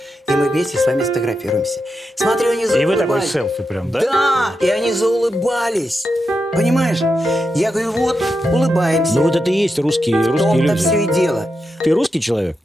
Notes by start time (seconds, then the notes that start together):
0.28 G4 A4
0.76 C5
1.00 F4
1.48 C5
2.20 G4 A4
2.69 C5
2.92 F4
3.41 C5
4.13 G4 A4
4.60 C5
4.84 F4
5.33 C5
6.05 A#4
6.28 G4
6.53 E3 C5
6.76 C5
7.00 E4 E5
7.25 A#4 C5
7.97 A#4
8.21 G4
8.44 E3 C5
8.69 C5
8.93 E4 E5
9.16 A#4 C5
9.89 A#4
10.12 G4
10.37 E3 C5
10.60 C5
10.84 E4 E5
11.08 A#4 C5
11.80 A#4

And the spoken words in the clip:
и мы вместе с вами сфотографируемся. Смотрю, они И заулыбались. вы такой селфи прям, да? Да, и они заулыбались. Понимаешь? Я говорю, вот, улыбаемся. Ну вот это и есть русские, В русские том-то люди. все и дело. Ты русский человек?